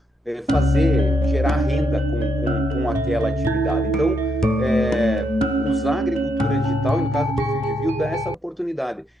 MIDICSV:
0, 0, Header, 1, 7, 480
1, 0, Start_track
1, 0, Tempo, 983607
1, 242, Time_signature, 4, 2, 24, 8
1, 4072, End_track
2, 0, Start_track
2, 0, Title_t, "Bronze metallophone"
2, 0, Program_c, 0, 11
2, 245, Note_on_c, 0, 73, 60
2, 355, Note_off_c, 0, 73, 0
2, 365, Note_on_c, 0, 73, 59
2, 475, Note_off_c, 0, 73, 0
2, 483, Note_on_c, 0, 74, 62
2, 594, Note_off_c, 0, 74, 0
2, 607, Note_on_c, 0, 74, 43
2, 716, Note_off_c, 0, 74, 0
2, 725, Note_on_c, 0, 74, 56
2, 835, Note_off_c, 0, 74, 0
2, 844, Note_on_c, 0, 74, 60
2, 954, Note_off_c, 0, 74, 0
2, 966, Note_on_c, 0, 73, 51
2, 1075, Note_off_c, 0, 73, 0
2, 1082, Note_on_c, 0, 74, 60
2, 1193, Note_off_c, 0, 74, 0
2, 1203, Note_on_c, 0, 73, 46
2, 1314, Note_off_c, 0, 73, 0
2, 1319, Note_on_c, 0, 73, 53
2, 1432, Note_off_c, 0, 73, 0
2, 1440, Note_on_c, 0, 76, 59
2, 1553, Note_off_c, 0, 76, 0
2, 1564, Note_on_c, 0, 76, 45
2, 1675, Note_off_c, 0, 76, 0
2, 1684, Note_on_c, 0, 76, 61
2, 1794, Note_off_c, 0, 76, 0
2, 1804, Note_on_c, 0, 76, 49
2, 1914, Note_off_c, 0, 76, 0
2, 1922, Note_on_c, 0, 69, 52
2, 2033, Note_off_c, 0, 69, 0
2, 2038, Note_on_c, 0, 76, 51
2, 2151, Note_off_c, 0, 76, 0
2, 2160, Note_on_c, 0, 69, 60
2, 2272, Note_off_c, 0, 69, 0
2, 2280, Note_on_c, 0, 69, 54
2, 2392, Note_off_c, 0, 69, 0
2, 2402, Note_on_c, 0, 73, 52
2, 2513, Note_off_c, 0, 73, 0
2, 2519, Note_on_c, 0, 73, 47
2, 2632, Note_off_c, 0, 73, 0
2, 2645, Note_on_c, 0, 73, 60
2, 2755, Note_off_c, 0, 73, 0
2, 2766, Note_on_c, 0, 73, 50
2, 2875, Note_off_c, 0, 73, 0
2, 2887, Note_on_c, 0, 73, 52
2, 2996, Note_off_c, 0, 73, 0
2, 3007, Note_on_c, 0, 73, 56
2, 3116, Note_off_c, 0, 73, 0
2, 3125, Note_on_c, 0, 73, 52
2, 3235, Note_off_c, 0, 73, 0
2, 3248, Note_on_c, 0, 73, 55
2, 3356, Note_off_c, 0, 73, 0
2, 3369, Note_on_c, 0, 80, 55
2, 3477, Note_off_c, 0, 80, 0
2, 3493, Note_on_c, 0, 80, 49
2, 3599, Note_off_c, 0, 80, 0
2, 3611, Note_on_c, 0, 80, 62
2, 3718, Note_off_c, 0, 80, 0
2, 3729, Note_on_c, 0, 80, 50
2, 3837, Note_off_c, 0, 80, 0
2, 3850, Note_on_c, 0, 81, 55
2, 3958, Note_off_c, 0, 81, 0
2, 3971, Note_on_c, 0, 80, 52
2, 4072, Note_off_c, 0, 80, 0
2, 4072, End_track
3, 0, Start_track
3, 0, Title_t, "Kettle gongs"
3, 0, Program_c, 1, 14
3, 237, Note_on_c, 1, 74, 56
3, 364, Note_on_c, 1, 73, 69
3, 373, Note_off_c, 1, 74, 0
3, 480, Note_on_c, 1, 74, 62
3, 497, Note_off_c, 1, 73, 0
3, 594, Note_on_c, 1, 73, 59
3, 615, Note_off_c, 1, 74, 0
3, 715, Note_on_c, 1, 74, 59
3, 732, Note_off_c, 1, 73, 0
3, 833, Note_on_c, 1, 73, 65
3, 852, Note_off_c, 1, 74, 0
3, 971, Note_off_c, 1, 73, 0
3, 1078, Note_on_c, 1, 73, 61
3, 1203, Note_on_c, 1, 76, 57
3, 1214, Note_off_c, 1, 73, 0
3, 1321, Note_on_c, 1, 69, 48
3, 1336, Note_off_c, 1, 76, 0
3, 1440, Note_on_c, 1, 76, 65
3, 1455, Note_off_c, 1, 69, 0
3, 1564, Note_on_c, 1, 69, 52
3, 1574, Note_off_c, 1, 76, 0
3, 1682, Note_on_c, 1, 76, 60
3, 1697, Note_off_c, 1, 69, 0
3, 1800, Note_on_c, 1, 69, 62
3, 1816, Note_off_c, 1, 76, 0
3, 1935, Note_off_c, 1, 69, 0
3, 2039, Note_on_c, 1, 69, 51
3, 2165, Note_on_c, 1, 73, 52
3, 2174, Note_off_c, 1, 69, 0
3, 2277, Note_off_c, 1, 73, 0
3, 2283, Note_on_c, 1, 73, 70
3, 2401, Note_off_c, 1, 73, 0
3, 2406, Note_on_c, 1, 73, 53
3, 2515, Note_off_c, 1, 73, 0
3, 2521, Note_on_c, 1, 73, 54
3, 2635, Note_off_c, 1, 73, 0
3, 2641, Note_on_c, 1, 73, 59
3, 2756, Note_off_c, 1, 73, 0
3, 2761, Note_on_c, 1, 73, 69
3, 2895, Note_off_c, 1, 73, 0
3, 3004, Note_on_c, 1, 73, 66
3, 3125, Note_on_c, 1, 80, 66
3, 3137, Note_off_c, 1, 73, 0
3, 3243, Note_on_c, 1, 81, 53
3, 3257, Note_off_c, 1, 80, 0
3, 3365, Note_on_c, 1, 80, 63
3, 3376, Note_off_c, 1, 81, 0
3, 3485, Note_on_c, 1, 81, 66
3, 3497, Note_off_c, 1, 80, 0
3, 3604, Note_on_c, 1, 80, 52
3, 3617, Note_off_c, 1, 81, 0
3, 3722, Note_on_c, 1, 81, 54
3, 3737, Note_off_c, 1, 80, 0
3, 3856, Note_off_c, 1, 81, 0
3, 3966, Note_on_c, 1, 81, 57
3, 4072, Note_off_c, 1, 81, 0
3, 4072, End_track
4, 0, Start_track
4, 0, Title_t, "Kettle gongs"
4, 0, Program_c, 2, 14
4, 236, Note_on_c, 2, 61, 59
4, 263, Note_on_c, 2, 37, 89
4, 718, Note_on_c, 2, 62, 35
4, 758, Note_off_c, 2, 62, 0
4, 1659, Note_off_c, 2, 61, 0
4, 1679, Note_on_c, 2, 62, 39
4, 1718, Note_off_c, 2, 62, 0
4, 2162, Note_on_c, 2, 69, 65
4, 2642, Note_on_c, 2, 62, 40
4, 2681, Note_off_c, 2, 62, 0
4, 3113, Note_off_c, 2, 37, 0
4, 3123, Note_on_c, 2, 45, 56
4, 3582, Note_off_c, 2, 69, 0
4, 3605, Note_on_c, 2, 62, 42
4, 3644, Note_off_c, 2, 62, 0
4, 4072, Note_off_c, 2, 45, 0
4, 4072, End_track
5, 0, Start_track
5, 0, Title_t, "Bronze metallophone"
5, 0, Program_c, 3, 11
5, 238, Note_on_c, 3, 61, 74
5, 712, Note_on_c, 3, 62, 70
5, 720, Note_off_c, 3, 61, 0
5, 1197, Note_off_c, 3, 62, 0
5, 1206, Note_on_c, 3, 61, 68
5, 1684, Note_off_c, 3, 61, 0
5, 1693, Note_on_c, 3, 64, 81
5, 2165, Note_on_c, 3, 57, 71
5, 2167, Note_off_c, 3, 64, 0
5, 2640, Note_on_c, 3, 61, 91
5, 2643, Note_off_c, 3, 57, 0
5, 3117, Note_off_c, 3, 61, 0
5, 3122, Note_on_c, 3, 61, 65
5, 3601, Note_on_c, 3, 68, 75
5, 3602, Note_off_c, 3, 61, 0
5, 4072, Note_off_c, 3, 68, 0
5, 4072, End_track
6, 0, Start_track
6, 0, Title_t, "Bronze metallophone"
6, 0, Program_c, 4, 11
6, 250, Note_on_c, 4, 49, 68
6, 1198, Note_off_c, 4, 49, 0
6, 1204, Note_on_c, 4, 49, 53
6, 2163, Note_off_c, 4, 49, 0
6, 2170, Note_on_c, 4, 57, 73
6, 3124, Note_on_c, 4, 49, 65
6, 3126, Note_off_c, 4, 57, 0
6, 4072, Note_off_c, 4, 49, 0
6, 4072, End_track
7, 0, Start_track
7, 0, Title_t, "Kendang"
7, 241, Note_on_c, 9, 63, 45
7, 241, Note_on_c, 9, 64, 66
7, 290, Note_off_c, 9, 63, 0
7, 290, Note_off_c, 9, 64, 0
7, 606, Note_on_c, 9, 62, 23
7, 655, Note_off_c, 9, 62, 0
7, 728, Note_on_c, 9, 63, 46
7, 728, Note_on_c, 9, 64, 44
7, 777, Note_off_c, 9, 63, 0
7, 777, Note_off_c, 9, 64, 0
7, 1324, Note_on_c, 9, 62, 18
7, 1373, Note_off_c, 9, 62, 0
7, 1443, Note_on_c, 9, 64, 45
7, 1492, Note_off_c, 9, 64, 0
7, 1566, Note_on_c, 9, 62, 18
7, 1615, Note_off_c, 9, 62, 0
7, 1682, Note_on_c, 9, 64, 46
7, 1731, Note_off_c, 9, 64, 0
7, 1804, Note_on_c, 9, 62, 20
7, 1853, Note_off_c, 9, 62, 0
7, 1921, Note_on_c, 9, 63, 50
7, 1970, Note_off_c, 9, 63, 0
7, 2160, Note_on_c, 9, 64, 71
7, 2209, Note_off_c, 9, 64, 0
7, 2403, Note_on_c, 9, 63, 52
7, 2451, Note_off_c, 9, 63, 0
7, 2527, Note_on_c, 9, 62, 19
7, 2576, Note_off_c, 9, 62, 0
7, 2642, Note_on_c, 9, 63, 53
7, 2642, Note_on_c, 9, 64, 53
7, 2691, Note_off_c, 9, 63, 0
7, 2691, Note_off_c, 9, 64, 0
7, 3007, Note_on_c, 9, 62, 18
7, 3056, Note_off_c, 9, 62, 0
7, 3123, Note_on_c, 9, 63, 53
7, 3172, Note_off_c, 9, 63, 0
7, 3240, Note_on_c, 9, 62, 18
7, 3289, Note_off_c, 9, 62, 0
7, 3362, Note_on_c, 9, 64, 45
7, 3411, Note_off_c, 9, 64, 0
7, 3483, Note_on_c, 9, 62, 22
7, 3532, Note_off_c, 9, 62, 0
7, 3600, Note_on_c, 9, 64, 61
7, 3649, Note_off_c, 9, 64, 0
7, 3725, Note_on_c, 9, 62, 18
7, 3774, Note_off_c, 9, 62, 0
7, 4072, End_track
0, 0, End_of_file